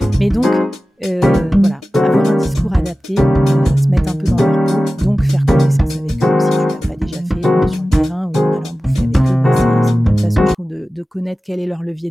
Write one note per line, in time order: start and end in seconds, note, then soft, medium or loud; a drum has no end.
0.00 0.12 G#2 medium
0.00 closed hi-hat soft
0.12 0.30 C3 medium
0.12 closed hi-hat soft
0.30 0.42 D#3 medium
0.42 0.59 F#3 medium
0.42 0.60 G#3 medium
0.42 0.60 C4 medium
0.42 0.60 D#4 medium
0.42 0.60 G#4 medium
0.42 closed hi-hat soft
0.72 closed hi-hat soft
1.03 closed hi-hat soft
1.22 1.34 C3 soft
1.22 1.33 D#3 medium
1.22 1.33 G3 medium
1.22 1.33 A#3 medium
1.22 1.33 C#4 medium
1.22 1.33 G4 medium
1.22 closed hi-hat soft
1.34 1.51 D#3 medium
1.34 closed hi-hat soft
1.52 1.64 G3 loud
1.64 closed hi-hat soft
1.82 closed hi-hat soft
1.94 2.11 D3 medium
1.94 2.11 F#3 medium
1.94 2.11 A3 medium
1.94 2.12 C4 medium
1.94 2.12 F#4 medium
1.94 closed hi-hat soft
2.13 2.40 D#3 medium
2.13 2.40 G3 soft
2.13 2.40 A#3 medium
2.13 2.40 C#4 medium
2.13 2.40 G4 medium
2.24 closed hi-hat soft
2.43 2.56 C#3 soft
2.43 closed hi-hat soft
2.55 2.74 F3 medium
2.55 closed hi-hat soft
2.75 2.82 D#3 medium
2.85 closed hi-hat medium
3.04 closed hi-hat soft
3.16 3.35 C3 medium
3.16 3.62 D#3 medium
3.16 3.62 G3 medium
3.16 3.62 A#3 medium
3.16 3.62 C#4 medium
3.16 3.63 G4 medium
3.16 closed hi-hat soft
3.35 3.63 C#3 medium
3.46 closed hi-hat medium
3.65 3.94 C#3 medium
3.65 closed hi-hat soft
3.77 closed hi-hat soft
3.97 4.25 D#3 loud
4.07 closed hi-hat medium
4.25 4.39 A#2 medium
4.25 closed hi-hat soft
4.38 4.84 D#3 medium
4.38 4.84 G3 medium
4.38 4.84 A#3 medium
4.38 4.84 C#4 medium
4.38 4.84 G4 medium
4.38 closed hi-hat soft
4.68 closed hi-hat soft
4.86 closed hi-hat soft
4.98 5.18 C3 medium
4.98 closed hi-hat soft
5.18 5.47 C#3 medium
5.29 closed hi-hat medium
5.47 5.77 C#3 loud
5.47 5.59 D#3 medium
5.47 5.59 G3 soft
5.47 5.59 A#3 medium
5.47 5.60 C#4 medium
5.47 5.60 G4 medium
5.47 closed hi-hat soft
5.59 closed hi-hat soft
5.79 6.08 D#3 loud
5.90 closed hi-hat medium
6.08 6.21 A#2 medium
6.08 closed hi-hat soft
6.20 6.67 D#3 medium
6.20 6.67 F#3 medium
6.20 6.67 G#3 medium
6.20 6.67 C4 medium
6.20 6.67 F#4 medium
6.20 closed hi-hat soft
6.51 closed hi-hat soft
6.69 closed hi-hat soft
6.81 7.01 D#3 medium
6.81 closed hi-hat soft
7.02 7.30 F3 medium
7.12 closed hi-hat medium
7.31 7.59 F3 medium
7.42 7.60 D#3 medium
7.42 7.61 F#3 medium
7.42 7.61 G#3 medium
7.42 7.61 C4 medium
7.42 7.61 F#4 medium
7.42 closed hi-hat soft
7.62 7.91 F#3 medium
7.73 closed hi-hat soft
7.91 8.00 D#3 loud
7.91 closed hi-hat soft
8.03 closed hi-hat soft
8.34 8.51 D#3 soft
8.34 8.52 F#3 soft
8.34 8.52 G#3 soft
8.34 8.52 C4 soft
8.34 8.52 G#4 medium
8.34 closed hi-hat soft
8.65 closed hi-hat soft
8.84 8.96 C3 medium
8.95 9.14 A#2 medium
8.95 closed hi-hat medium
9.14 9.54 C3 loud
9.14 closed hi-hat soft
9.26 closed hi-hat soft
9.44 9.85 D#3 medium
9.44 9.85 F#3 medium
9.44 9.85 G#3 medium
9.44 9.85 C4 medium
9.44 9.85 F#4 medium
9.56 10.04 A#2 medium
9.56 closed hi-hat medium
9.87 closed hi-hat soft
10.06 10.36 G#2 medium
10.17 closed hi-hat medium
10.36 10.48 D#3 medium
10.36 10.48 F#3 loud
10.36 10.48 F#3 medium
10.36 10.48 G#3 medium
10.36 10.48 C4 medium
10.36 10.48 F#4 medium
10.48 10.55 D#3 medium
10.48 closed hi-hat soft